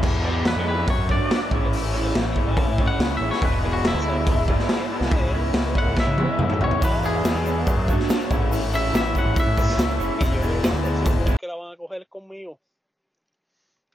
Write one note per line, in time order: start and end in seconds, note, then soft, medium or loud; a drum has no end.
0.02 0.45 E2 medium
0.02 0.42 E2 medium
0.02 0.45 B2 medium
0.02 0.24 E3 medium
0.02 0.24 G#3 medium
0.02 0.23 D4 medium
0.02 0.22 E4 medium
0.02 kick loud
0.02 crash loud
0.23 0.43 E3 medium
0.23 0.45 G#3 medium
0.23 0.53 B3 medium
0.23 0.45 D4 medium
0.23 0.46 E4 medium
0.23 0.52 E4 medium
0.23 0.52 G#4 medium
0.23 0.52 D5 medium
0.45 0.55 E2 medium
0.45 0.86 E3 medium
0.45 0.87 G#3 medium
0.45 0.87 D4 medium
0.45 0.88 E4 medium
0.45 0.67 B4 medium
0.45 snare medium
0.45 open hi-hat soft
0.56 0.85 F2 medium
0.67 0.89 B3 medium
0.67 0.89 E4 medium
0.67 0.88 G#4 medium
0.67 0.88 B4 medium
0.67 0.88 D5 medium
0.86 0.97 F#2 medium
0.86 1.29 F#3 medium
0.86 1.09 A3 medium
0.86 1.08 D4 medium
0.86 1.07 F#4 medium
0.86 1.10 C#5 medium
0.86 kick loud
0.86 open hi-hat soft
0.99 1.18 F#2 medium
1.08 1.29 A3 medium
1.08 1.30 D4 medium
1.08 1.38 D4 medium
1.08 1.31 F#4 medium
1.08 1.37 F#4 medium
1.08 1.37 A4 medium
1.08 1.37 C#5 medium
1.08 1.51 D5 medium
1.08 kick medium
1.30 1.50 F#3 medium
1.30 1.50 A3 medium
1.30 1.51 D4 medium
1.30 1.50 F#4 medium
1.30 snare medium
1.30 open hi-hat soft
1.51 2.11 A1 medium
1.51 1.70 A2 medium
1.51 1.72 E3 medium
1.51 1.72 A3 medium
1.51 1.73 C#4 medium
1.51 1.80 C#4 medium
1.51 1.74 E4 medium
1.51 1.79 E4 medium
1.51 1.79 G#4 medium
1.51 1.79 C#5 medium
1.51 kick medium
1.72 2.15 A2 medium
1.72 2.13 E3 medium
1.72 1.94 A3 medium
1.72 1.93 C#4 medium
1.72 1.92 E4 loud
1.72 open hi-hat medium
1.92 2.13 A3 medium
1.92 2.14 C#4 medium
1.92 2.22 C#4 medium
1.92 2.15 E4 medium
1.92 2.22 E4 medium
1.92 2.22 G#4 medium
1.92 2.21 C#5 medium
2.14 2.34 A1 medium
2.14 2.99 E3 medium
2.14 2.79 A3 medium
2.14 2.78 C#4 medium
2.14 2.77 E4 medium
2.14 snare medium
2.14 open hi-hat soft
2.36 2.65 C#4 medium
2.36 2.65 E4 medium
2.36 2.64 G#4 medium
2.36 2.64 C#5 medium
2.36 kick medium
2.46 2.56 A1 medium
2.57 kick loud
2.57 open hi-hat medium
2.67 2.87 A2 medium
2.77 2.99 A3 medium
2.77 2.99 C#4 medium
2.77 3.07 C#4 medium
2.77 3.01 E4 medium
2.77 3.07 E4 medium
2.77 3.07 G#4 medium
2.77 3.06 C#5 medium
2.77 kick medium
2.88 3.14 F#5 medium
2.99 3.19 C#2 medium
2.99 3.41 A2 medium
2.99 3.42 E3 medium
2.99 3.21 A3 medium
2.99 3.20 C#4 loud
2.99 3.20 E4 loud
2.99 snare loud
2.99 open hi-hat medium
3.17 3.30 A1 medium
3.17 3.44 E4 medium
3.17 3.29 E5 medium
3.21 3.42 A3 medium
3.21 3.41 C#4 medium
3.21 3.43 C#4 medium
3.21 3.43 E4 medium
3.21 3.43 G#4 medium
3.21 3.43 C#5 medium
3.31 3.43 C#5 medium
3.31 snare soft
3.41 3.81 E1 medium
3.41 3.84 E2 medium
3.41 3.85 B2 medium
3.41 3.65 E3 medium
3.41 3.64 G#3 medium
3.41 3.63 D4 loud
3.41 3.62 E4 loud
3.41 3.59 B4 medium
3.41 kick loud
3.41 open hi-hat medium
3.59 3.86 E4 medium
3.59 3.72 G#4 medium
3.64 3.83 E3 medium
3.64 3.84 G#3 medium
3.64 3.92 B3 medium
3.64 3.84 D4 medium
3.64 3.92 E4 medium
3.64 3.92 G#4 medium
3.64 3.91 D5 medium
3.73 3.86 F#4 medium
3.83 3.93 E1 medium
3.83 4.50 E3 medium
3.83 4.50 G#3 medium
3.83 4.48 D4 medium
3.83 4.48 E4 medium
3.83 4.00 E4 medium
3.83 snare medium
3.83 open hi-hat medium
3.94 4.34 D2 medium
4.02 5.24 E4 medium
4.07 4.34 B3 medium
4.07 4.34 E4 medium
4.07 4.34 G#4 medium
4.07 4.34 D5 medium
4.26 kick loud
4.26 open hi-hat medium
4.36 4.57 E1 medium
4.48 4.70 E3 medium
4.48 4.70 G#3 medium
4.48 4.77 B3 medium
4.48 4.70 D4 medium
4.48 4.71 E4 medium
4.48 4.76 E4 medium
4.48 4.76 G#4 medium
4.48 4.76 D5 medium
4.48 kick medium
4.59 snare soft
4.69 5.11 E2 medium
4.69 5.11 B2 medium
4.69 4.92 E3 medium
4.69 4.92 G#3 medium
4.69 4.90 D4 loud
4.69 4.90 E4 loud
4.69 snare medium
4.69 open hi-hat soft
4.90 5.13 E3 medium
4.90 5.13 G#3 medium
4.90 5.13 B3 medium
4.90 5.11 D4 medium
4.90 5.14 E4 medium
4.90 5.13 E4 medium
4.90 5.13 G#4 medium
4.90 5.12 D5 medium
5.01 5.11 C2 medium
5.01 snare soft
5.11 5.50 C#2 medium
5.11 5.55 C#3 medium
5.11 5.53 E3 medium
5.11 5.34 G#3 medium
5.11 5.33 C#4 medium
5.11 5.32 E4 medium
5.11 kick loud
5.11 open hi-hat medium
5.33 5.54 G#3 medium
5.33 5.62 B3 medium
5.33 5.55 C#4 medium
5.33 5.55 E4 medium
5.33 5.61 E4 medium
5.33 5.61 G#4 medium
5.33 5.61 E5 medium
5.53 5.73 C#2 medium
5.53 6.38 E3 medium
5.53 6.19 G#3 medium
5.53 6.18 C#4 medium
5.53 6.17 E4 medium
5.53 snare medium
5.53 open hi-hat medium
5.75 6.04 B3 medium
5.75 6.04 E4 medium
5.75 6.04 G#4 medium
5.75 6.04 E5 medium
5.75 5.98 F#5 medium
5.75 kick medium
5.85 5.96 C#2 medium
5.97 6.60 E5 medium
5.97 kick loud
5.97 snare medium
6.07 6.27 C#3 medium
6.18 6.39 G#3 medium
6.18 6.47 B3 medium
6.18 6.39 C#4 medium
6.18 6.40 E4 medium
6.18 6.46 E4 medium
6.18 6.46 G#4 medium
6.18 6.46 E5 medium
6.18 high tom medium
6.38 6.59 F#2 medium
6.38 6.80 C#3 medium
6.38 6.80 E3 medium
6.38 6.60 G#3 medium
6.38 6.59 C#4 medium
6.38 6.58 E4 medium
6.38 mid tom medium
6.50 mid tom medium
6.59 6.70 B1 medium
6.59 6.81 G#3 soft
6.59 6.82 B3 medium
6.59 6.80 C#4 medium
6.59 6.80 E4 medium
6.59 6.82 E4 medium
6.59 6.82 G#4 medium
6.59 6.82 E5 medium
6.59 floor tom medium
6.64 6.83 C#5 medium
6.71 floor tom medium
6.80 7.23 E2 medium
6.80 7.21 E2 medium
6.80 7.24 B2 medium
6.80 7.03 E3 medium
6.80 7.03 G#3 medium
6.80 7.02 D4 medium
6.80 7.01 E4 medium
6.80 kick loud
6.80 open hi-hat medium
6.80 shaker loud
6.85 7.04 B4 medium
6.93 shaker soft
7.02 7.23 E3 medium
7.02 7.24 G#3 medium
7.02 7.32 B3 medium
7.02 7.24 D4 medium
7.02 7.25 E4 medium
7.02 7.31 E4 medium
7.02 7.31 G#4 medium
7.02 7.87 G#4 medium
7.02 7.31 D5 medium
7.02 shaker medium
7.24 7.34 E2 medium
7.24 7.65 E3 medium
7.24 7.66 G#3 medium
7.24 7.66 D4 medium
7.24 7.66 E4 medium
7.24 snare loud
7.24 open hi-hat medium
7.24 shaker medium
7.34 7.64 E2 medium
7.34 shaker soft
7.46 7.68 B3 medium
7.46 7.68 E4 medium
7.46 7.67 G#4 medium
7.46 7.67 D5 medium
7.46 shaker medium
7.67 7.76 F#2 loud
7.67 8.08 F#3 medium
7.67 7.89 A3 medium
7.67 7.88 D4 medium
7.67 7.87 F#4 medium
7.67 kick loud
7.67 open hi-hat medium
7.67 shaker medium
7.77 7.96 F#2 medium
7.88 8.09 A3 medium
7.88 8.09 D4 medium
7.88 8.17 D4 medium
7.88 8.10 F#4 medium
7.88 8.17 F#4 medium
7.88 8.16 A4 medium
7.88 8.16 C#5 medium
7.88 kick medium
7.88 shaker medium
8.00 snare soft
8.09 8.29 F#3 medium
8.09 8.29 A3 medium
8.09 8.30 D4 loud
8.09 8.30 F#4 medium
8.09 snare loud
8.09 open hi-hat medium
8.09 shaker medium
8.21 shaker soft
8.30 8.90 A1 medium
8.30 8.49 A2 medium
8.30 8.51 E3 medium
8.30 8.51 A3 medium
8.30 8.51 C#4 medium
8.30 8.59 C#4 medium
8.30 8.53 E4 medium
8.30 8.59 E4 medium
8.30 8.59 G#4 medium
8.30 8.58 C#5 medium
8.30 kick medium
8.30 shaker medium
8.50 8.93 A2 medium
8.50 8.93 E3 medium
8.50 8.73 A3 medium
8.50 8.72 C#4 medium
8.50 8.72 E4 loud
8.50 open hi-hat medium
8.50 shaker medium
8.63 shaker soft
8.72 8.93 A3 medium
8.72 8.94 C#4 medium
8.72 9.01 C#4 medium
8.72 8.95 E4 medium
8.72 9.01 E4 medium
8.72 9.01 G#4 medium
8.72 9.01 C#5 medium
8.72 8.95 E5 medium
8.72 shaker medium
8.93 9.13 A1 medium
8.93 9.78 E3 medium
8.93 9.58 A3 medium
8.93 9.57 C#4 medium
8.93 9.56 E4 medium
8.93 9.16 E5 medium
8.93 snare loud
8.93 open hi-hat soft
8.93 shaker medium
9.05 shaker soft
9.15 9.44 C#4 medium
9.15 9.43 E4 medium
9.15 9.43 G#4 medium
9.15 9.43 C#5 medium
9.15 9.37 F#5 medium
9.15 kick medium
9.15 shaker medium
9.25 9.35 A1 medium
9.36 10.61 E5 medium
9.36 kick loud
9.36 open hi-hat medium
9.36 shaker medium
9.47 9.66 A2 medium
9.57 9.78 A3 medium
9.57 9.78 C#4 medium
9.57 9.86 C#4 medium
9.57 9.80 E4 medium
9.57 9.86 E4 medium
9.57 9.85 G#4 medium
9.57 9.85 C#5 medium
9.57 kick medium
9.57 shaker medium
9.69 snare soft
9.77 9.97 C#2 medium
9.77 10.19 A2 medium
9.77 10.21 E3 medium
9.77 10.00 A3 loud
9.77 9.99 C#4 medium
9.77 9.99 E4 loud
9.77 snare loud
9.77 open hi-hat medium
9.77 shaker medium
9.90 shaker soft
9.99 10.09 F#1 medium
9.99 10.21 A3 medium
9.99 10.20 C#4 medium
9.99 10.21 C#4 medium
9.99 10.23 E4 medium
9.99 10.21 E4 medium
9.99 10.21 G#4 medium
9.99 10.21 C#5 medium
9.99 shaker medium
10.20 10.60 E1 medium
10.20 10.63 E2 medium
10.20 10.64 B2 medium
10.20 10.44 E3 loud
10.20 10.43 G#3 loud
10.20 10.41 D4 medium
10.20 10.41 E4 loud
10.20 kick loud
10.20 open hi-hat medium
10.20 shaker medium
10.32 shaker soft
10.42 10.63 E3 medium
10.42 10.64 G#3 medium
10.42 10.71 B3 medium
10.42 10.64 D4 medium
10.42 10.65 E4 medium
10.42 10.70 E4 medium
10.42 10.70 G#4 medium
10.42 10.70 D5 medium
10.42 shaker medium
10.63 10.73 E1 loud
10.63 11.29 E3 medium
10.63 11.28 G#3 medium
10.63 11.27 D4 medium
10.63 11.27 E4 medium
10.63 snare loud
10.63 open hi-hat medium
10.63 shaker medium
10.73 11.12 D2 loud
10.73 shaker soft
10.85 11.13 B3 medium
10.85 11.13 E4 medium
10.85 11.12 G#4 medium
10.85 11.12 D5 medium
10.85 shaker medium
11.06 kick loud
11.06 open hi-hat medium
11.06 shaker medium
11.16 11.35 E1 medium
11.26 11.37 E3 medium
11.26 11.37 G#3 medium
11.26 11.37 B3 medium
11.26 11.37 D4 medium
11.26 11.37 E4 medium
11.26 11.37 G#4 medium
11.26 11.37 D5 medium
11.26 kick medium
11.26 shaker medium